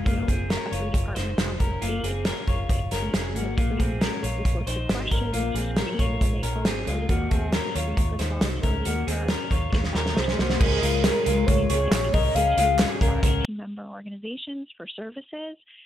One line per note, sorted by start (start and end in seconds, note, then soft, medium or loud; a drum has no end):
0.06 0.24 F#1 medium
0.06 0.28 A#3 medium
0.06 0.27 F4 medium
0.06 kick medium
0.06 closed hi-hat medium
0.28 0.55 F#1 medium
0.28 0.50 C4 medium
0.28 0.50 G#4 medium
0.28 kick medium
0.28 closed hi-hat medium
0.50 0.72 C#4 medium
0.50 0.71 A#4 medium
0.50 snare medium
0.50 closed hi-hat medium
0.72 0.90 F#1 medium
0.72 1.14 F4 soft
0.72 1.13 C#5 medium
0.72 closed hi-hat medium
0.94 1.12 F#1 medium
0.94 kick medium
0.94 closed hi-hat medium
1.15 1.34 F#1 medium
1.15 1.57 D#4 soft
1.15 1.57 C5 medium
1.15 snare soft
1.15 closed hi-hat medium
1.38 1.56 F1 medium
1.38 snare medium
1.38 closed hi-hat medium
1.60 1.78 F1 medium
1.60 1.82 C#4 soft
1.60 1.82 A#4 medium
1.60 kick medium
1.60 closed hi-hat medium
1.81 2.00 F#1 medium
1.81 2.04 A#3 medium
1.81 2.03 F4 medium
1.81 closed hi-hat medium
2.03 2.30 F#1 medium
2.03 2.26 C4 medium
2.03 2.26 G#4 medium
2.03 closed hi-hat medium
2.25 2.48 C#4 medium
2.25 2.47 A#4 medium
2.25 snare medium
2.25 closed hi-hat medium
2.47 2.66 F#1 medium
2.47 2.89 F4 soft
2.47 2.89 C#5 medium
2.47 kick medium
2.47 closed hi-hat medium
2.69 2.87 F#1 medium
2.69 kick medium
2.69 closed hi-hat medium
2.91 3.09 F#1 medium
2.91 3.13 C#4 medium
2.91 3.14 A#4 medium
2.91 snare soft
2.91 closed hi-hat medium
3.13 3.35 F1 medium
3.13 3.36 C#4 medium
3.13 3.35 G#4 medium
3.13 snare loud
3.13 closed hi-hat medium
3.35 3.53 G#1 medium
3.35 3.57 A#3 medium
3.35 3.57 F#4 medium
3.35 closed hi-hat medium
3.57 3.76 A#1 medium
3.57 3.80 A#3 medium
3.57 3.79 F4 medium
3.57 kick medium
3.57 closed hi-hat medium
3.79 4.07 A#1 medium
3.79 4.02 C4 medium
3.79 4.01 G#4 medium
3.79 kick medium
3.79 closed hi-hat medium
4.01 4.24 C#4 medium
4.01 4.22 A#4 medium
4.01 snare medium
4.01 closed hi-hat medium
4.23 4.41 A#1 medium
4.23 4.65 F4 soft
4.23 4.64 C#5 medium
4.23 closed hi-hat medium
4.45 4.63 A#1 medium
4.45 kick medium
4.45 closed hi-hat medium
4.67 4.85 A#1 medium
4.67 5.09 D#4 medium
4.67 5.08 C5 medium
4.67 closed hi-hat medium
4.89 5.07 G#1 medium
4.89 snare loud
4.89 closed hi-hat medium
5.11 5.29 G#1 medium
5.11 5.34 C#4 soft
5.11 5.33 A#4 medium
5.11 kick medium
5.11 closed hi-hat medium
5.33 5.51 A#1 medium
5.33 5.56 A#3 medium
5.33 5.55 F4 medium
5.33 closed hi-hat medium
5.54 5.82 A#1 medium
5.54 5.77 C4 medium
5.54 5.77 G#4 medium
5.54 closed hi-hat medium
5.76 5.99 C#4 medium
5.76 5.99 A#4 medium
5.76 snare medium
5.76 closed hi-hat medium
5.99 6.17 A#1 medium
5.99 6.41 F4 soft
5.99 6.41 C#5 medium
5.99 kick medium
5.99 closed hi-hat medium
6.21 6.39 A#1 medium
6.21 kick medium
6.21 closed hi-hat medium
6.42 6.65 A#1 medium
6.42 6.65 C#4 soft
6.42 6.65 A#4 medium
6.42 closed hi-hat medium
6.65 6.83 G#1 medium
6.65 6.87 C4 medium
6.65 6.87 G#4 medium
6.65 snare loud
6.65 closed hi-hat medium
6.87 7.05 C#2 medium
6.87 7.09 G#3 medium
6.87 7.08 F4 medium
6.87 closed hi-hat medium
7.09 7.27 D#2 medium
7.09 7.31 A#3 medium
7.09 7.31 F#4 medium
7.09 kick medium
7.09 closed hi-hat medium
7.31 7.58 D#2 medium
7.31 7.54 C4 medium
7.31 7.53 G#4 medium
7.31 kick medium
7.31 closed hi-hat medium
7.52 7.76 C#4 medium
7.52 7.75 A#4 medium
7.52 snare medium
7.52 closed hi-hat medium
7.75 7.93 D#2 medium
7.75 8.17 F4 soft
7.75 8.17 C#5 medium
7.75 closed hi-hat medium
7.97 8.15 D#2 medium
7.97 kick medium
7.97 closed hi-hat medium
8.19 8.37 D#2 medium
8.19 8.61 D#4 medium
8.19 8.60 C5 medium
8.19 snare soft
8.19 closed hi-hat medium
8.41 8.59 C2 medium
8.41 snare loud
8.41 closed hi-hat medium
8.63 8.81 C#2 medium
8.63 8.85 C#4 soft
8.63 8.85 A#4 medium
8.63 kick medium
8.63 closed hi-hat medium
8.85 9.03 D#2 medium
8.85 9.07 A#3 medium
8.85 9.07 F#4 medium
8.85 closed hi-hat medium
9.07 9.34 D#2 medium
9.07 9.29 C4 medium
9.07 9.29 G#4 medium
9.07 closed hi-hat medium
9.28 9.51 C#4 medium
9.28 9.51 A#4 medium
9.28 snare medium
9.28 closed hi-hat medium
9.51 9.69 D#2 medium
9.51 9.93 F4 medium
9.51 9.92 C#5 medium
9.51 kick medium
9.51 closed hi-hat medium
9.72 9.90 D#2 medium
9.72 kick medium
9.72 snare medium
9.84 snare soft
9.95 10.13 D#2 medium
9.95 10.17 C#4 soft
9.95 10.17 A#4 medium
9.95 snare medium
10.06 snare medium
10.17 10.35 C2 medium
10.17 10.39 C#4 medium
10.17 10.38 G#4 medium
10.17 10.57 C5 medium
10.17 snare medium
10.28 snare medium
10.39 10.57 C2 medium
10.39 10.61 A#3 soft
10.39 10.60 F#4 medium
10.39 snare medium
10.50 snare medium
10.60 10.79 C#2 loud
10.60 10.83 C#4 medium
10.60 10.82 G#4 medium
10.60 11.48 A#4 loud
10.60 kick loud
10.60 crash loud
10.82 11.09 C#2 loud
10.82 11.05 G#3 medium
10.82 11.04 F4 medium
10.82 closed hi-hat medium
11.04 11.27 C#4 medium
11.04 11.26 G#4 medium
11.04 snare loud
11.04 clap medium
11.04 closed hi-hat medium
11.26 11.44 C#2 loud
11.26 11.68 G#3 medium
11.26 11.67 F4 medium
11.26 closed hi-hat medium
11.46 11.66 C#2 loud
11.46 11.68 C#5 loud
11.46 kick loud
11.46 closed hi-hat loud
11.69 11.88 C#2 medium
11.69 12.11 C3 medium
11.69 12.11 G#4 medium
11.69 12.15 C#5 loud
11.69 closed hi-hat medium
11.91 12.09 A#1 medium
11.91 snare loud
11.91 clap loud
11.91 closed hi-hat loud
12.13 12.32 C2 medium
12.13 12.36 C#4 medium
12.13 12.36 A#4 medium
12.13 12.36 D#5 loud
12.13 kick medium
12.13 open hi-hat medium
12.35 12.53 C#2 loud
12.35 12.58 C#4 medium
12.35 12.57 G#4 medium
12.35 12.79 F5 loud
12.35 closed hi-hat medium
12.57 12.84 C#2 loud
12.57 12.80 G#3 medium
12.57 12.79 F4 medium
12.57 closed hi-hat medium
12.79 13.01 C#4 medium
12.79 13.01 G#4 medium
12.79 snare loud
12.79 clap medium
12.79 closed hi-hat medium
13.01 13.19 C#2 loud
13.01 13.23 C#4 medium
13.01 13.22 A#4 medium
13.01 kick loud
13.01 closed hi-hat medium
13.23 13.41 C#2 loud
13.23 13.45 C#4 medium
13.23 13.45 A#4 medium
13.23 kick loud
13.23 closed hi-hat loud